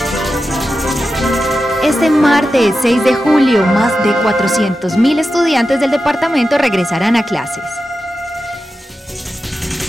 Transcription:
Already playing: accordion D5 F5
0.11 steel-string acoustic guitar G3 B3 D4 F4 G4, violin F4, accordion B4 D5
0.30 violin D4, accordion G4 B4
0.47 steel-string acoustic guitar C3, violin A#3, accordion E4 G4
0.65 violin C#4, accordion G4 A#4
0.82 steel-string acoustic guitar G3 A#3 C4 E4 G4, violin E4, accordion G4 C5
1.00 violin G#4 A#4, accordion E5 G5
1.06 violin A#4, accordion F5
1.12 accordion E5 G5
1.17 steel-string acoustic guitar G3 A#3 C4 E4 G4, violin G4, accordion C5 E5
1.54 steel-string acoustic guitar G2
1.86 steel-string acoustic guitar G3 A#3 C#4 F4 G4, violin C#4, accordion G4 A#4
1.91 violin C4, accordion G#4 A#4
1.96 violin C#4, accordion G4
2.03 violin G4, accordion C5 D#5
2.20 steel-string acoustic guitar G3 A#3 C#4 F4 G4, violin F4, accordion A#4 C#5
2.38 violin C#4, accordion G4 A#4
2.55 steel-string acoustic guitar C3, violin A#3, accordion E4 G4
2.73 violin E4, accordion G#4 C5
2.88 steel-string acoustic guitar G3 A#3 C4 E4 G4, violin G4, accordion C5 E5
3.24 steel-string acoustic guitar G3 A#3 C4 E4 G4, violin G4, accordion C5 E5
3.42 accordion E5 G5
3.47 violin A#4
3.60 steel-string acoustic guitar F2, accordion C5 F5
3.64 violin G#4
4.01 steel-string acoustic guitar G#3 C4 D#4 F4 G#4
4.43 steel-string acoustic guitar G#3 C4 D#4 F4 G#4
4.89 steel-string acoustic guitar C4 F4, violin G#4, accordion F5
4.94 steel-string acoustic guitar G#4

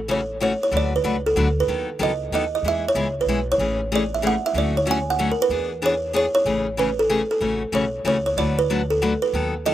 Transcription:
Already playing: upright bass A1, kalimba A4
0.08 steel-string acoustic guitar C#3 E3 A3 C#4 F#4, kalimba C#5
0.40 steel-string acoustic guitar C#3 E3 A3 C#4 F#4, kalimba C#5
0.63 kalimba C#5
0.71 upright bass D2, steel-string acoustic guitar D3 F#3 A3 D4 F#4 B4
0.77 kalimba D5
0.96 kalimba B4
1.03 upright bass C#2, steel-string acoustic guitar D3 F#3 A3 D4 F#4 B4
1.26 kalimba A4
1.35 upright bass D2, steel-string acoustic guitar D3 F#3 A3 D4 F#4 B4
1.60 kalimba B4
1.68 steel-string acoustic guitar D#3 F#3 B3 D#4 A4
1.99 upright bass C#2, steel-string acoustic guitar D#3 F#3 B3 D#4 A4, kalimba D#5
2.31 upright bass D#2, steel-string acoustic guitar D#3 F#3 B3 D#4 A4
2.35 kalimba D#5
2.55 kalimba D#5
2.62 upright bass E2, steel-string acoustic guitar E3 G#3 B3 E4 G#4
2.68 kalimba E5
2.88 kalimba C#5
2.95 upright bass C#2, steel-string acoustic guitar E3 G#3 B3 E4 G#4
3.21 kalimba B4
3.26 upright bass B1, steel-string acoustic guitar E3 G#3 B3 E4 G#4
3.52 kalimba C#5
3.58 upright bass A1, steel-string acoustic guitar C#3 E3 A3 C#4 G#4
3.92 steel-string acoustic guitar C#3 E3 A3 C#4 G#4, kalimba D5
4.14 kalimba E5
4.22 steel-string acoustic guitar C#3 E3 A3 C#4 G#4
4.27 kalimba F#5
4.46 kalimba E5
4.54 upright bass D2, steel-string acoustic guitar D3 F#3 A3 C#4 F#4
4.58 kalimba D5
4.77 kalimba C#5
4.86 steel-string acoustic guitar D3 F#3 A3 C#4 F#4
4.91 kalimba G#5
5.10 kalimba F#5
5.19 steel-string acoustic guitar D3 F#3 A3 C#4 F#4
5.32 kalimba A#4
5.42 kalimba B4
5.49 upright bass E2, steel-string acoustic guitar E3 B3 D4 G#4
5.82 steel-string acoustic guitar E3 B3 D4 G#4, kalimba C#5
6.13 steel-string acoustic guitar E3 B3 D4 G#4, kalimba C#5
6.35 kalimba C#5
6.45 upright bass A1, steel-string acoustic guitar C#3 E3 A3 C#4 G#4
6.77 steel-string acoustic guitar C#3 E3 A3 C#4 G#4, kalimba B4
6.99 kalimba A4
7.09 steel-string acoustic guitar C#3 E3 A3 C#4 G#4
7.31 kalimba A4
7.41 upright bass A1, steel-string acoustic guitar C#3 E3 A3 C#4 F#4
7.72 upright bass B1, steel-string acoustic guitar C#3 E3 A3 C#4 F#4, kalimba C#5
8.04 upright bass C#2, steel-string acoustic guitar C#3 E3 A3 C#4 F#4, kalimba C#5
8.26 kalimba C#5
8.36 upright bass D2, steel-string acoustic guitar D3 F#3 A3 D4 F#4 B4, kalimba D5
8.59 kalimba B4
8.70 steel-string acoustic guitar D3 F#3 A3 D4 F#4 B4
8.90 kalimba A4
9.02 steel-string acoustic guitar D3 F#3 A3 D4 F#4 B4
9.22 kalimba B4
9.33 upright bass D#2, steel-string acoustic guitar D#3 F#3 B3 D#4 A4
9.65 steel-string acoustic guitar D#3 F#3 B3 D#4 A4, kalimba D#5

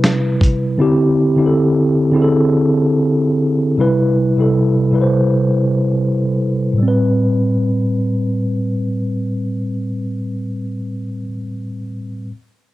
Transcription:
Already playing: tine electric piano C3 G3 E4 B4
0.04 snare, closed hi-hat
0.41 kick, closed hi-hat
0.78 tine electric piano D3 C4 E4 G4
1.36 tine electric piano D3 C4 E4 G4
1.46 tine electric piano A4
2.12 tine electric piano D3 C4 E4
2.16 tine electric piano G#4
2.22 tine electric piano A4
3.77 tine electric piano C3 G3 E4 B4
4.37 tine electric piano C3 G3 E4 A4
4.91 tine electric piano C3 G3 E4 B4
5.01 tine electric piano C5
6.73 tine electric piano A2
6.78 tine electric piano G3
6.83 tine electric piano C4
6.88 tine electric piano B4

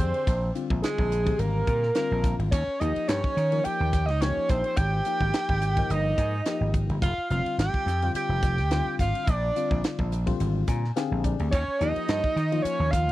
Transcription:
Already playing: tine electric piano D3 C4 G4 G#4
0.00 slap bass F2, tenor saxophone C4, analog synth lead C5
0.14 ride
0.27 slap bass A#1, kick, hi-hat pedal, ride
0.55 tine electric piano D3 G3 C4 F4, hi-hat pedal, ride
0.70 slap bass A#1, kick
0.82 tenor saxophone G#3, analog synth lead G#4, snare, hi-hat pedal, ride
0.98 slap bass A#1, kick
1.12 hi-hat pedal, ride
1.25 tine electric piano D3 G3 C4 G4, kick, ride
1.39 slap bass G#1, tenor saxophone A#3, analog synth lead A#4, hi-hat pedal, ride
1.67 slap bass A#2, kick, hi-hat pedal, ride
1.83 snare
1.95 tine electric piano D3 G3 C4 F4, tenor saxophone A#3, analog synth lead A#4, snare, hi-hat pedal, ride
2.11 slap bass A#1
2.24 kick, snare, hi-hat pedal, ride
2.39 slap bass G#1, ride
2.51 slap bass D#2, tenor saxophone C#4, analog synth lead C#5, kick, hi-hat pedal, ride
2.67 muted slap bass stroke
2.80 slap bass D#2, tine electric piano F3 A#3 D#4 G4, tenor saxophone D#4, analog synth lead D#5, hi-hat pedal, ride
2.96 muted slap bass stroke, ride
3.08 slap bass G2, tenor saxophone C#4, analog synth lead C#5, snare, hi-hat pedal, ride
3.24 muted slap bass stroke, kick
3.37 slap bass D#3, snare, hi-hat pedal, ride
3.52 tine electric piano F3 A#3 D#4 A#4, ride
3.64 tenor saxophone G4, analog synth lead G5, muted slap bass stroke, hi-hat pedal, ride
3.80 slap bass D#2
3.93 kick, snare, hi-hat pedal, ride
4.06 slap bass C#2, analog synth lead D#5, snare, ride
4.11 tenor saxophone D#4
4.21 tine electric piano F3 A#3 D#4 G4, tenor saxophone C#4, analog synth lead C#5, snare, hi-hat pedal, ride
4.37 muted slap bass stroke
4.49 slap bass A#1, tenor saxophone C4, analog synth lead C5, kick, snare, hi-hat pedal, ride
4.64 tenor saxophone C4, analog synth lead C5, ride
4.76 slap bass G#1, tenor saxophone G4, analog synth lead G5, kick, hi-hat pedal, ride
5.05 tine electric piano F3 A#3 D#4 G4, hi-hat pedal, ride
5.21 slap bass G#1, kick
5.34 snare, hi-hat pedal, ride
5.49 slap bass G#1, kick
5.62 hi-hat pedal, ride
5.77 tine electric piano F3 A#3 D#4 A#4, kick, ride
5.90 slap bass G1, tenor saxophone D#4, analog synth lead D#5, hi-hat pedal, ride
6.18 slap bass G#2, kick, hi-hat pedal, ride
6.46 tine electric piano F3 A#3 D#4 G4, snare, hi-hat pedal, ride
6.61 slap bass G#1
6.74 kick, hi-hat pedal, ride
6.89 slap bass G1, ride
7.02 slap bass F1, tenor saxophone F4, analog synth lead F5, kick, hi-hat pedal, ride
7.18 muted slap bass stroke
7.30 slap bass F1, tine electric piano D3 G3 C4 F4, tenor saxophone F4, analog synth lead F5, hi-hat pedal, ride
7.45 muted slap bass stroke, ride
7.58 slap bass G#1, tenor saxophone G4, analog synth lead G5, snare, hi-hat pedal, ride
7.74 muted slap bass stroke, kick
7.86 slap bass F2, snare, hi-hat pedal, ride
8.02 tine electric piano D3 G3 C4 F4, ride
8.14 tenor saxophone G4, analog synth lead G5, muted slap bass stroke, hi-hat pedal, ride
8.29 slap bass F1
8.43 kick, snare, hi-hat pedal, ride
8.58 slap bass D2, snare, ride
8.71 tine electric piano D3 G3 C4 F4, snare, hi-hat pedal, ride
8.86 muted slap bass stroke
8.99 slap bass G#1, tenor saxophone F4, analog synth lead F5, kick, snare, hi-hat pedal, ride
9.15 ride
9.27 slap bass A#1, tenor saxophone D4, analog synth lead D5, kick, hi-hat pedal, ride
9.55 tine electric piano D3 G3 C4 F4, hi-hat pedal, ride
9.71 slap bass A#1, kick
9.84 snare, hi-hat pedal, ride
9.99 slap bass A#1, kick
10.12 hi-hat pedal, ride
10.26 tine electric piano D3 G3 C4 F4, kick, ride
10.40 slap bass G#1, hi-hat pedal, ride
10.67 slap bass A#2, tine electric piano G#5, kick, snare, hi-hat pedal, ride
10.85 snare
10.96 tine electric piano D3 C4 G4 G#4 F5, snare, hi-hat pedal, ride
11.11 slap bass A#1
11.24 tine electric piano D5, kick, hi-hat pedal, ride
11.39 slap bass D2, ride
11.51 slap bass D#2, tenor saxophone C#4, analog synth lead C#5, kick, hi-hat pedal, ride
11.68 muted slap bass stroke
11.79 slap bass D#2, tine electric piano F3 A#3 D#4 G4, tenor saxophone D#4, analog synth lead D#5, hi-hat pedal, ride
11.96 muted slap bass stroke, ride
12.08 slap bass G2, snare, hi-hat pedal, ride
12.24 muted slap bass stroke, kick
12.36 slap bass D#3, snare, hi-hat pedal, ride
12.52 tine electric piano F3 A#3 D#4 F4, ride
12.62 tenor saxophone C#4, analog synth lead C#5, muted slap bass stroke, hi-hat pedal, ride
12.80 slap bass D#2
12.91 tenor saxophone F4, analog synth lead F5, kick, snare, hi-hat pedal, ride
13.08 slap bass C#2

